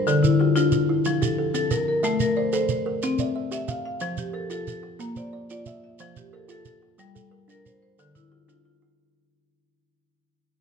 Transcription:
0.00 0.23 C5 medium
0.07 0.39 D3 medium
0.07 0.40 D3 medium
0.07 0.56 A4 medium
0.07 shekere medium
0.23 0.72 E4 medium
0.23 shekere medium
0.40 0.54 F4 medium
0.40 0.89 G4 medium
0.56 0.89 D4 medium
0.56 0.71 F4 medium
0.56 shekere medium
0.72 1.22 F4 medium
0.72 shekere medium
0.89 1.22 E4 medium
1.05 1.38 F3 medium
1.05 shekere medium
1.22 1.71 G4 medium
1.22 1.53 A4 medium
1.22 shekere medium
1.38 1.88 A4 medium
1.54 1.87 C4 medium
1.54 1.87 A4 medium
1.54 shekere medium
1.71 2.20 A#4 medium
1.71 1.87 A#4 medium
1.71 shekere medium
1.88 2.19 A#4 medium
2.03 2.37 A3 medium
2.03 2.53 E5 medium
2.03 shekere medium
2.20 2.70 A#4 medium
2.20 shekere medium
2.37 2.52 C5 medium
2.37 2.86 D5 medium
2.53 2.86 A4 medium
2.53 2.69 C5 medium
2.53 shekere medium
2.69 3.20 C5 medium
2.69 shekere medium
2.86 3.19 A#4 medium
3.02 3.36 C4 medium
3.02 shekere soft
3.19 3.69 D5 medium
3.19 3.52 E5 medium
3.19 shekere medium
3.36 3.85 E5 medium
3.51 3.85 G4 medium
3.51 3.86 E5 medium
3.51 shekere medium
3.68 4.18 F5 medium
3.68 3.84 F5 medium
3.68 shekere medium
3.85 4.18 F5 medium
4.00 4.34 F3 medium
4.00 4.35 F3 medium
4.00 4.51 C5 medium
4.00 shekere medium
4.17 4.68 G4 medium
4.17 shekere medium
4.33 4.50 A4 medium
4.33 4.84 A#4 medium
4.50 4.84 F4 medium
4.50 4.67 A4 medium
4.50 shekere soft
4.67 5.17 A4 medium
4.67 shekere medium
4.83 5.17 G4 medium
4.99 5.33 A#3 medium
4.99 5.34 A#3 medium
4.99 shekere soft
5.16 5.67 C5 medium
5.16 5.49 D5 medium
5.16 shekere medium
5.33 5.83 D5 medium
5.50 5.84 F4 medium
5.50 5.83 D5 medium
5.50 shekere medium
5.66 5.83 E5 medium
5.66 6.17 E5 medium
5.66 shekere medium
5.84 6.17 E5 medium
5.99 6.33 F3 medium
5.99 6.50 C5 medium
5.99 shekere medium
6.16 6.67 G4 medium
6.16 shekere medium
6.33 6.49 A4 medium
6.33 6.83 A#4 medium
6.48 6.82 F4 medium
6.48 6.65 A4 medium
6.48 shekere medium
6.65 7.16 A4 medium
6.65 shekere medium
6.82 7.16 G4 medium
6.98 7.32 G3 medium
6.98 shekere medium
7.15 7.65 A4 medium
7.15 shekere medium
7.31 7.81 A#4 medium
7.48 7.81 D4 medium
7.48 7.83 A#4 medium
7.48 shekere medium
7.66 7.81 C5 medium
7.66 shekere medium
7.82 8.15 C5 medium
7.99 8.32 D3 medium
7.99 8.48 A4 medium
7.99 shekere medium
8.15 8.65 E4 medium
8.15 shekere medium
8.32 8.47 F4 medium
8.32 8.81 G4 medium
8.48 8.81 D4 medium
8.48 8.64 F4 medium
8.48 shekere medium
8.65 9.15 F4 medium
8.82 9.15 E4 medium

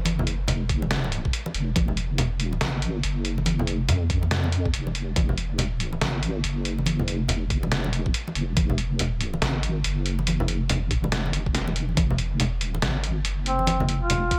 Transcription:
0.00 0.47 F#1 medium
0.05 closed hi-hat medium
0.05 high conga medium
0.19 low conga medium
0.27 closed hi-hat soft
0.48 1.32 F1 medium
0.48 closed hi-hat medium
0.48 low conga medium
0.69 kick medium
0.69 closed hi-hat medium
0.82 muted conga medium
0.91 snare loud
0.91 closed hi-hat medium
1.04 muted conga soft
1.12 closed hi-hat medium
1.25 kick medium
1.33 closed hi-hat medium
1.46 muted conga medium
1.54 1.75 F1 loud
1.54 closed hi-hat soft
1.76 2.35 F1 loud
1.76 kick loud
1.76 closed hi-hat medium
1.76 high conga medium
1.88 low conga medium
1.97 closed hi-hat soft
2.18 closed hi-hat medium
2.18 low conga medium
2.35 2.60 E1 loud
2.40 closed hi-hat soft
2.53 muted conga medium
2.61 3.02 G#1 medium
2.61 snare loud
2.61 closed hi-hat medium
2.82 closed hi-hat medium
3.03 3.87 F#1 medium
3.03 closed hi-hat medium
3.25 closed hi-hat soft
3.38 muted conga medium
3.46 closed hi-hat medium
3.46 high conga medium
3.59 low conga medium
3.67 closed hi-hat soft
3.89 4.72 F2 medium
3.89 closed hi-hat medium
3.89 low conga medium
4.10 kick medium
4.10 closed hi-hat soft
4.23 muted conga medium
4.31 snare loud
4.31 closed hi-hat medium
4.44 muted conga medium
4.52 closed hi-hat soft
4.66 kick medium
4.74 5.15 F1 medium
4.74 closed hi-hat medium
4.87 muted conga medium
4.95 closed hi-hat soft
5.16 6.00 F1 loud
5.16 kick loud
5.16 closed hi-hat medium
5.16 high conga medium
5.29 low conga medium
5.38 closed hi-hat soft
5.58 closed hi-hat medium
5.58 low conga medium
5.80 closed hi-hat soft
5.93 muted conga medium
6.01 6.43 G#1 medium
6.01 snare loud
6.01 closed hi-hat medium
6.23 closed hi-hat soft
6.44 7.28 F#1 medium
6.44 closed hi-hat medium
6.65 closed hi-hat soft
6.78 muted conga soft
6.86 closed hi-hat medium
6.86 high conga medium
6.99 low conga medium
7.08 closed hi-hat medium
7.28 7.88 F1 medium
7.28 closed hi-hat medium
7.28 low conga medium
7.50 kick medium
7.50 closed hi-hat medium
7.63 muted conga medium
7.72 snare loud
7.72 closed hi-hat medium
7.84 8.13 E1 medium
7.84 muted conga medium
7.93 closed hi-hat medium
8.06 kick medium
8.14 closed hi-hat medium
8.28 muted conga medium
8.35 8.55 F1 loud
8.35 closed hi-hat soft
8.57 9.41 F1 loud
8.57 kick loud
8.57 closed hi-hat medium
8.57 high conga medium
8.70 low conga medium
8.78 closed hi-hat medium
8.99 closed hi-hat medium
8.99 low conga medium
9.21 closed hi-hat medium
9.34 muted conga medium
9.42 9.83 G#1 medium
9.42 snare loud
9.42 closed hi-hat medium
9.63 closed hi-hat medium
9.84 10.68 F#1 medium
9.84 closed hi-hat medium
10.06 closed hi-hat medium
10.19 muted conga medium
10.27 closed hi-hat medium
10.27 high conga medium
10.40 low conga medium
10.48 closed hi-hat medium
10.48 muted conga soft
10.69 11.32 F1 medium
10.69 closed hi-hat medium
10.69 low conga medium
10.91 kick medium
10.91 closed hi-hat medium
11.04 muted conga medium
11.12 snare loud
11.12 closed hi-hat medium
11.26 muted conga medium
11.33 11.96 F1 loud
11.33 closed hi-hat medium
11.46 kick medium
11.55 snare medium
11.55 closed hi-hat medium
11.68 muted conga medium
11.76 closed hi-hat medium
11.89 high conga medium
11.97 12.56 F1 loud
11.97 kick loud
11.97 closed hi-hat medium
11.97 high conga loud
12.11 low conga loud
12.18 closed hi-hat medium
12.40 closed hi-hat medium
12.40 low conga medium
12.56 12.81 E1 loud
12.61 closed hi-hat medium
12.75 muted conga medium
12.82 13.24 G#1 medium
12.82 snare loud
12.82 closed hi-hat medium
13.04 closed hi-hat medium
13.25 14.09 F#1 medium
13.25 closed hi-hat medium
13.46 13.81 C4 medium
13.46 closed hi-hat medium
13.59 muted conga soft
13.67 closed hi-hat medium
13.67 high conga medium
13.80 low conga medium
13.89 closed hi-hat medium
14.02 14.38 F4 medium
14.10 14.38 F1 loud
14.10 closed hi-hat medium
14.10 low conga medium
14.31 kick medium
14.31 closed hi-hat medium

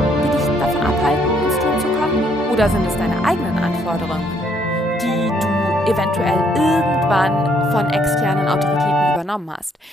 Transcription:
0.00 0.33 D2 soft
0.00 0.34 D2 soft
0.00 0.82 D3 soft
0.00 0.18 A3 soft
0.00 0.17 D4 soft
0.00 0.40 D4 soft
0.00 0.61 F4 soft
0.00 0.17 A4 soft
0.00 0.39 A4 soft
0.00 0.61 D5 medium
0.00 0.18 F5 soft
0.19 1.04 A3 soft
0.19 0.41 F4 soft
0.19 0.41 D5 soft
0.19 0.41 A5 soft
0.40 0.77 D2 soft
0.40 0.62 D4 soft
0.40 0.83 F4 soft
0.40 1.26 A4 soft
0.40 0.62 A4 soft
0.40 0.63 F5 soft
0.62 0.84 F4 soft
0.62 0.86 F4 soft
0.62 0.84 D5 soft
0.62 0.72 F5 medium
0.62 0.84 A5 soft
0.83 1.20 D2 soft
0.83 2.62 D3 soft
0.83 1.04 D4 soft
0.83 2.15 F#4 medium
0.83 1.29 A4 medium
0.83 1.04 A4 soft
0.83 1.04 F#5 soft
1.05 1.91 A3 soft
1.05 1.28 F#4 soft
1.05 1.28 D5 soft
1.05 1.27 A5 soft
1.27 1.64 D2 soft
1.27 1.49 D4 soft
1.27 2.13 A4 soft
1.27 1.49 A4 soft
1.27 1.49 A#4 soft
1.27 1.49 F#5 soft
1.49 2.36 F#4 soft
1.49 1.71 F#4 soft
1.49 1.70 C5 soft
1.49 1.71 D5 soft
1.49 1.71 A5 soft
1.70 2.08 D2 soft
1.70 2.62 D4 soft
1.70 1.92 D4 soft
1.70 1.91 A4 soft
1.70 2.14 D5 soft
1.70 1.91 F#5 soft
1.92 3.49 A3 soft
1.92 2.16 F#4 soft
1.92 2.16 D5 soft
1.92 2.15 A5 soft
2.14 2.53 D2 soft
2.14 2.61 D4 soft
2.14 2.38 D4 soft
2.14 3.04 A4 soft
2.14 2.60 A4 soft
2.14 2.38 A4 soft
2.14 2.38 F#5 soft
2.37 2.62 F#4 soft
2.37 2.61 F#4 soft
2.37 2.61 D5 soft
2.37 2.61 A5 soft
2.60 2.98 F1 soft
2.60 2.98 F2 soft
2.60 4.43 F3 soft
2.60 4.16 A3 soft
2.60 2.82 C4 soft
2.60 3.94 F4 soft
2.60 2.82 A4 soft
2.60 2.82 C6 soft
2.83 3.27 F4 soft
2.83 3.07 F4 soft
2.83 3.07 C5 soft
2.83 3.07 A5 soft
3.05 3.44 F2 soft
3.05 3.49 C4 soft
3.05 3.95 A4 soft
3.05 3.30 C6 soft
3.28 3.72 F4 soft
3.28 3.52 A5 soft
3.51 3.89 F2 soft
3.51 7.04 A3 soft
3.51 3.74 D4 soft
3.51 3.74 C6 soft
3.73 3.81 E4 soft
3.73 4.17 F4 soft
3.73 3.97 A5 soft
3.96 4.34 F2 soft
3.96 4.40 F4 soft
3.96 7.87 A4 soft
3.96 4.20 C6 soft
4.18 4.43 F4 soft
4.18 4.42 A5 soft
4.40 5.30 A2 soft
4.40 5.25 A3 soft
4.40 5.30 C5 soft
4.40 4.87 E5 medium
4.62 5.06 E3 soft
4.84 5.30 C4 soft
4.84 5.06 F5 medium
5.07 5.31 E3 soft
5.07 5.13 G5 medium
5.28 6.18 G2 soft
5.28 6.17 G3 soft
5.28 5.71 D5 soft
5.28 6.16 D5 soft
5.28 5.96 A5 medium
5.51 5.93 D3 soft
5.72 6.18 D4 soft
5.72 6.15 D5 soft
5.94 6.18 D3 soft
5.94 6.18 A#5 medium
6.16 7.05 F2 soft
6.16 7.01 F3 medium
6.16 6.58 A4 soft
6.16 7.86 F5 soft
6.16 7.68 A5 medium
6.38 6.81 C3 soft
6.59 7.46 F4 soft
6.59 7.04 C5 soft
6.82 7.05 C3 soft
7.03 9.16 D3 soft
7.03 7.89 D3 soft
7.03 7.49 D5 medium
7.25 7.67 A3 soft
7.47 7.92 F4 soft
7.47 7.89 F5 soft
7.68 8.10 A3 soft
7.89 8.73 D3 soft
7.89 8.29 D5 medium
7.89 8.32 F#5 medium
7.89 9.16 F#5 soft
8.11 8.53 A3 soft
8.32 9.16 F#4 soft
8.32 8.75 D5 soft
8.32 8.53 F#5 medium
8.54 9.16 A3 soft
8.54 8.74 G5 medium
8.74 9.16 D3 soft
8.74 9.16 F#5 medium
8.74 9.16 A5 medium
8.96 9.16 D4 soft

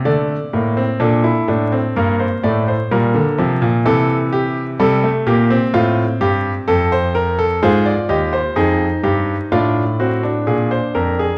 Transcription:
0.05 0.35 D3 medium
0.05 0.35 A3 medium
0.05 0.98 D5 medium
0.53 0.83 A2 medium
0.53 0.76 A#3 medium
0.77 1.00 C4 medium
1.00 1.30 A#2 medium
1.00 1.23 D4 medium
1.00 1.93 A4 medium
1.24 1.47 E4 medium
1.48 1.78 A2 medium
1.48 1.71 D4 medium
1.72 1.95 C4 medium
1.96 2.26 G2 medium
1.96 2.26 A#3 medium
1.96 2.19 A#4 medium
2.19 2.43 C5 medium
2.43 2.73 A2 medium
2.43 2.73 A3 medium
2.43 2.66 D5 medium
2.68 2.90 C5 medium
2.91 3.14 A#2 medium
2.91 3.20 G3 medium
2.91 3.83 A#4 medium
3.14 3.37 D3 medium
3.38 3.61 C3 medium
3.38 3.68 F3 medium
3.62 3.85 A#2 medium
3.85 4.77 C3 medium
3.85 4.77 E3 medium
3.85 4.15 A4 medium
4.32 4.62 G4 medium
4.79 5.09 C3 medium
4.79 5.02 G3 medium
4.79 5.09 A4 medium
5.04 5.26 A3 medium
5.27 5.56 A#2 medium
5.27 5.50 A#3 medium
5.27 5.56 G4 medium
5.51 7.59 C4 medium
5.74 6.03 A2 medium
5.74 6.03 F4 medium
6.21 6.50 G2 medium
6.21 6.50 G4 medium
6.68 7.60 F2 medium
6.68 6.91 A4 medium
6.92 7.15 C5 medium
7.15 7.38 A#4 medium
7.39 7.62 A4 medium
7.62 7.92 G#2 medium
7.62 8.55 F4 medium
7.62 7.92 G#4 medium
7.62 7.86 C5 medium
7.85 8.09 D5 medium
8.09 8.39 D#2 medium
8.09 8.39 G4 medium
8.09 8.32 D#5 medium
8.33 9.49 C5 medium
8.56 8.86 F2 medium
8.56 9.49 D#4 medium
8.56 8.86 G#4 medium
9.04 9.34 G2 medium
9.04 9.34 G4 medium
9.52 10.45 A2 medium
9.52 9.82 D4 medium
9.52 9.82 F4 medium
9.52 11.38 D5 medium
9.99 10.23 C4 medium
9.99 10.30 F#4 medium
10.23 11.38 D4 medium
10.47 10.77 A#2 medium
10.47 10.71 G#4 medium
10.71 10.95 C5 medium
10.95 11.25 F2 medium
10.95 11.19 A#4 medium
11.19 11.38 G#4 medium

